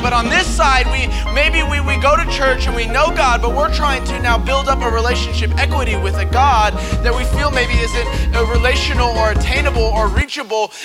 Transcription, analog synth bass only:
0.00 0.32 A#1 medium
0.46 0.72 G#1 loud
0.76 0.94 G#1 loud
0.97 1.05 D#2 medium
1.06 1.42 G#1 loud
1.47 1.64 G#1 medium
1.67 2.02 D#2 medium
2.07 2.34 F1 loud
2.38 2.56 F1 loud
2.58 2.66 C2 medium
2.67 3.03 F1 loud
3.07 3.25 F1 loud
3.28 3.64 A1 medium
3.68 3.96 A#1 loud
3.99 4.17 A#1 loud
4.20 4.28 F2 medium
4.29 4.65 A#1 medium
4.70 4.88 A#1 medium
4.90 5.26 C#2 medium
5.31 5.58 D#2 loud
5.62 5.79 D#2 loud
5.82 5.90 A#1 medium
5.92 6.27 D#2 medium
6.32 6.49 D#2 medium
6.52 6.88 A#1 medium
6.92 7.20 G#1 loud
7.23 7.41 G#1 loud
7.44 7.52 D#2 medium
7.53 7.89 G#1 medium
7.94 8.11 G#1 loud
8.14 8.50 C2 medium
8.54 8.82 C#2 loud
8.85 9.03 C#2 loud
9.06 9.14 G#1 medium
9.16 9.51 C#2 medium
9.56 9.74 C#2 loud
9.76 10.12 G#1 medium
10.17 10.21 D#2 loud

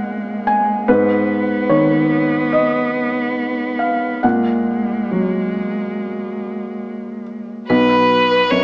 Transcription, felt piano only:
0.00 0.84 A#1 soft
0.00 0.88 A#2 soft
0.00 0.90 F5 medium
0.00 0.42 F#5 medium
0.47 0.85 G#5 medium
0.88 4.20 G#2 medium
0.88 1.66 B4 medium
1.69 4.23 D#3 soft
1.69 2.49 C#5 medium
2.53 3.76 D#5 medium
3.79 4.20 F5 soft
4.23 7.65 A#2 soft
4.23 7.22 F#5 medium
5.12 7.69 F#3 soft
7.70 8.63 B1 soft
8.51 8.63 F#2 soft

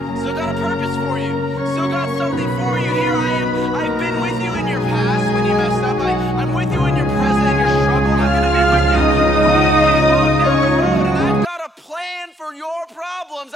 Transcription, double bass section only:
0.09 0.75 F#1 medium
0.82 1.49 F#1 medium
1.58 2.23 F#1 medium
2.31 2.97 B1 medium
3.06 3.71 B1 medium
3.80 4.45 B1 medium
4.53 5.18 B1 medium
5.27 5.91 B1 medium
5.99 6.63 B1 medium
6.71 11.17 C#2 loud
11.19 11.45 C#2 loud

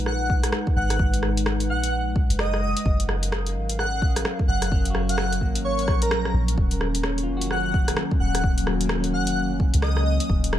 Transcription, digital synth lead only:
0.07 0.31 F#5 medium
0.76 1.01 F#5 medium
1.70 1.94 F#5 medium
2.40 2.61 D#5 medium
2.62 2.71 D#5 medium
2.76 2.82 D#5 medium
3.79 4.03 F#5 medium
4.48 4.73 F#5 medium
5.09 5.33 F#5 medium
5.65 5.99 C#5 medium
6.02 6.35 A#4 medium
7.51 7.75 F#5 medium
8.20 8.45 F#5 medium
9.14 9.38 F#5 medium
9.82 10.04 D#5 medium
10.06 10.15 D#5 medium
10.19 10.26 D#5 medium

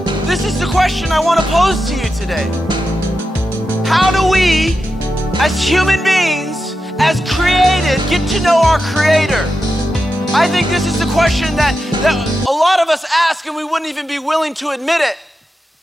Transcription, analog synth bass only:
0.06 0.21 G1 loud
0.23 0.37 G1 medium
0.39 0.68 G1 medium
0.72 1.01 G1 medium
1.05 1.20 G1 medium
1.38 1.67 G1 loud
1.71 2.00 G1 medium
2.04 2.33 A1 loud
2.37 2.66 E2 medium
2.70 2.84 A1 medium
2.86 3.01 A1 loud
3.03 3.17 A1 medium
3.36 3.65 A2 medium
3.69 3.98 A2 loud
4.02 4.31 A1 medium
4.35 4.64 A1 loud
4.68 4.97 D1 medium
5.00 5.30 D1 medium
5.33 5.48 D2 loud
5.50 5.65 D2 medium
5.66 5.96 D2 medium
7.31 7.61 G1 loud
7.64 7.94 D2 medium
7.97 8.12 G1 medium
8.14 8.28 G1 loud
8.30 8.45 G1 medium
8.63 8.93 G2 medium
8.96 9.26 G2 loud
9.29 9.59 G1 medium
9.62 9.91 G1 loud
9.95 10.24 G2 loud
10.28 10.57 G2 medium
10.61 10.76 G1 loud
10.78 10.92 G1 medium
10.94 11.23 G1 medium
11.27 11.56 G1 loud
11.60 11.75 G1 medium
11.93 12.22 G1 loud
12.26 12.46 G1 medium

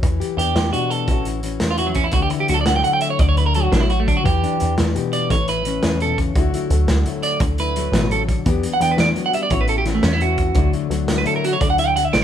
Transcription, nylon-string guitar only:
0.00 1.09 E3 medium
0.00 0.38 E4 medium
0.20 1.06 G4 medium
0.38 1.07 B3 medium
0.38 0.72 D4 medium
0.72 1.08 B2 medium
0.72 1.06 D4 medium
1.09 1.43 E3 medium
1.09 1.43 C#4 medium
1.09 1.27 E4 medium
1.09 4.27 F#4 medium
1.09 muted nylon-string guitar stroke medium
1.28 1.79 E4 medium
1.44 2.50 E3 medium
1.44 2.13 C#4 medium
1.79 2.12 A2 medium
1.79 2.18 E4 medium
2.15 3.20 D3 medium
2.33 2.87 E4 medium
2.51 3.55 F#3 medium
2.51 3.56 A3 medium
2.87 3.21 A2 medium
2.87 3.39 E4 medium
3.22 3.73 D3 medium
3.39 4.43 E4 medium
3.56 4.23 F#3 medium
3.56 4.27 A3 medium
3.73 3.88 B2 medium
3.88 muted nylon-string guitar stroke medium
4.07 4.25 D3 medium
4.24 5.66 E3 medium
4.44 4.59 D4 medium
4.61 5.29 D4 medium
4.95 5.30 B2 medium
4.95 5.28 G4 medium
5.29 5.83 A2 medium
5.49 6.39 E4 medium
5.66 6.37 E3 medium
5.66 6.34 C#4 medium
5.85 6.02 A2 medium
6.01 6.18 B2 medium
6.18 6.36 C#3 medium
6.37 7.41 D3 medium
6.37 6.71 F#3 medium
6.37 6.72 A3 medium
6.37 6.54 E4 medium
6.37 8.48 F#4 medium
6.55 7.07 E4 medium
6.72 7.75 F#3 medium
6.72 7.76 A3 medium
7.08 7.42 A2 medium
7.08 7.60 E4 medium
7.42 7.92 D3 medium
7.60 8.47 E4 medium
7.77 8.45 F#3 medium
7.77 8.46 A3 medium
7.93 8.11 B2 medium
8.12 8.29 C#3 medium
8.30 8.47 D3 medium
8.45 8.96 E3 medium
8.45 8.79 B3 medium
8.45 8.80 D4 medium
8.45 8.65 G4 medium
8.80 9.49 B3 medium
8.80 9.49 D4 medium
8.97 9.15 E3 medium
9.16 9.33 F#3 medium
9.33 9.50 G3 medium
9.49 10.20 A2 medium
9.49 9.85 C#4 medium
9.49 9.68 E4 medium
9.49 12.24 F#4 medium
9.49 muted nylon-string guitar stroke medium
9.68 10.22 E4 medium
9.86 10.55 E3 medium
9.86 10.54 C#4 medium
10.21 10.54 A2 medium
10.21 10.57 E4 medium
10.55 11.59 D3 medium
10.55 10.90 F#3 medium
10.55 10.90 A3 medium
10.55 10.73 E4 medium
10.73 11.25 E4 medium
10.91 11.96 F#3 medium
10.91 11.96 A3 medium
11.24 11.60 A2 medium
11.24 11.79 E4 medium
11.60 12.24 D3 medium
11.79 12.24 E4 medium
11.98 muted nylon-string guitar stroke medium

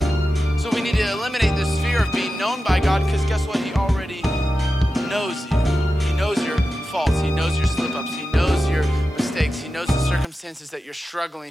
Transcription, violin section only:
0.02 0.33 F6 medium
0.36 1.38 D6 medium
1.42 2.79 D#6 loud
2.83 3.15 D6 medium
3.19 3.50 C6 medium
4.24 4.56 D#6 loud
4.59 4.91 G6 medium
4.95 5.48 F6 medium
5.53 5.65 D#6 medium
5.66 5.97 F6 medium
6.01 7.03 D6 loud
7.07 8.44 D#6 loud
8.49 8.80 D6 medium
8.82 9.14 C6 medium
9.89 10.21 D#6 loud

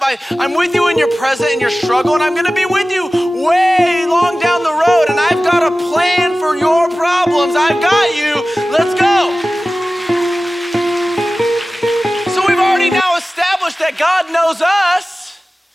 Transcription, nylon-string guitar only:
0.31 0.72 F4 medium
0.74 0.92 G#4 medium
0.96 1.14 A#4 medium
1.39 1.57 A#4 medium
1.61 1.79 G#4 medium
1.83 2.01 F#4 medium
2.05 2.45 F4 loud
2.48 2.66 G#4 medium
2.70 3.11 F#4 medium
3.13 3.75 F4 medium
3.78 4.19 F4 loud
4.22 4.40 G#4 medium
4.44 4.61 A#4 medium
4.87 5.05 A#4 medium
5.09 5.27 G#4 medium
5.31 5.48 F#4 medium
5.52 5.93 F4 loud
5.96 6.14 G#4 medium
6.18 6.59 F#4 medium
6.61 7.22 F4 medium
7.26 7.67 F4 medium
7.70 7.87 G#4 medium
7.92 8.09 A#4 medium
8.35 8.53 A#4 medium
8.57 8.74 G#4 medium
8.79 8.96 F#4 medium
9.00 9.41 F4 loud
9.44 9.61 G#4 medium
9.66 10.06 F#4 medium
10.09 10.70 F4 medium
10.74 11.15 F4 medium
11.18 11.35 G#4 medium
11.39 11.57 A#4 medium
11.83 12.00 A#4 medium
12.05 12.22 G#4 medium
12.26 12.44 F#4 medium
12.48 12.89 F4 loud
12.92 13.00 G#4 medium

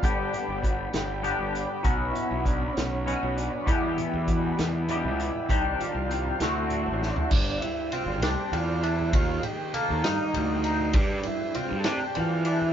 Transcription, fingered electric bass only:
0.03 0.28 G1 medium
0.48 0.85 G1 medium
0.94 1.31 G1 medium
1.39 1.64 G1 medium
1.84 2.09 B1 medium
2.31 2.67 B1 medium
2.77 3.13 B1 medium
3.23 3.47 B1 medium
3.68 3.92 E2 medium
4.14 4.50 E2 medium
4.59 5.05 E2 loud
5.04 5.28 C#2 medium
5.49 5.73 C2 medium
5.95 6.31 C2 medium
6.40 6.88 D2 medium
6.86 7.10 A1 medium
7.32 7.56 G1 medium
8.06 8.22 G1 medium
8.22 8.34 C2 medium
8.52 9.13 E2 medium
9.13 9.37 D#2 loud
9.90 10.06 D#2 medium
10.06 10.18 G2 medium
10.36 10.94 D2 medium
10.94 11.18 G2 loud
11.71 11.86 G2 medium
11.86 11.98 C3 medium
12.17 12.72 E3 medium

